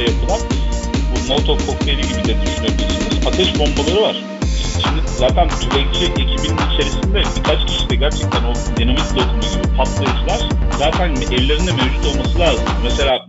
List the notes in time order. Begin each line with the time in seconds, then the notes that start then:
Already playing: F3 A#3 D4 A#4 D5
0.07 kick, snare, closed hi-hat
0.18 F2
0.29 A#1, open hi-hat
0.40 A#1, closed hi-hat
0.51 kick, snare, closed hi-hat
0.72 A#1, open hi-hat
0.83 A#1, closed hi-hat
0.94 G3 D#4 D#5, kick, snare, closed hi-hat
1.16 D#2, snare, open hi-hat
1.27 D#1, closed hi-hat
1.38 kick, snare, closed hi-hat
1.59 D#2, snare, open hi-hat
1.70 D#2, closed hi-hat
1.81 kick, snare, closed hi-hat
1.92 A#1
2.03 D#2, snare, open hi-hat
2.13 D#2, closed hi-hat
2.24 kick, snare, closed hi-hat
2.46 D#2, snare, open hi-hat
2.57 D#2, closed hi-hat
2.68 kick, snare, closed hi-hat
2.79 snare
2.90 D#2, snare, open hi-hat
3.01 D#1, snare, closed hi-hat
3.11 kick, snare, closed hi-hat
3.22 snare
3.33 D#2, snare, open hi-hat
3.44 D#2, snare, closed hi-hat
3.55 kick, snare, closed hi-hat
3.66 A#1, snare
3.77 D#2, snare, open hi-hat
3.88 D#2, snare, closed hi-hat
4.42 F3 A3 C4 A4 C5, kick, closed hi-hat, crash
4.64 F1, open hi-hat
4.75 F2, closed hi-hat
4.85 kick, clap, closed hi-hat
5.07 F1, open hi-hat
5.18 F1, closed hi-hat
5.29 kick, closed hi-hat
5.40 C2
5.51 F1, clap, open hi-hat
5.62 F1, closed hi-hat
5.72 kick, clap, closed hi-hat
5.94 F1, open hi-hat
6.05 F1, closed hi-hat
6.16 kick, closed hi-hat
6.38 F1, open hi-hat
6.49 F2, closed hi-hat
6.59 kick, clap, closed hi-hat
6.81 F1, open hi-hat
6.92 F1, closed hi-hat
7.03 kick, closed hi-hat
7.14 C2
7.25 F1, clap, open hi-hat
7.35 F1, closed hi-hat
7.46 kick, clap, closed hi-hat
7.68 F1, open hi-hat
7.79 F1, closed hi-hat
7.90 G3 A#3 D4 A#4 D5, kick, closed hi-hat
8.12 G1, open hi-hat
8.22 G2, closed hi-hat
8.33 kick, clap, closed hi-hat
8.55 G1, open hi-hat
8.66 G1, closed hi-hat
8.77 kick, closed hi-hat
8.88 D2
8.98 G1, clap, open hi-hat
9.09 G1, closed hi-hat
9.20 kick, clap, closed hi-hat
9.42 G1, open hi-hat
9.53 G1, closed hi-hat
9.64 kick, closed hi-hat
9.85 G1, open hi-hat
9.96 G2, closed hi-hat
10.07 kick, clap, closed hi-hat
10.29 G1, open hi-hat
10.40 G1, closed hi-hat
10.51 kick, closed hi-hat
10.62 D2
10.72 G1, clap, open hi-hat
10.83 G1, closed hi-hat
10.94 kick, clap, closed hi-hat
11.16 F1, open hi-hat
11.27 G1, closed hi-hat
11.37 F3 A#3 D5, kick, closed hi-hat, ride
11.59 A#1, open hi-hat
11.70 A#2, closed hi-hat
11.81 kick, clap, closed hi-hat, ride
12.03 A#1, open hi-hat
12.14 A#1, closed hi-hat
12.24 kick, closed hi-hat, ride
12.35 F2
12.46 A#1, clap, open hi-hat
12.57 A#1, closed hi-hat
12.68 kick, clap, closed hi-hat, ride
12.90 A#1, open hi-hat
13.01 A#1, closed hi-hat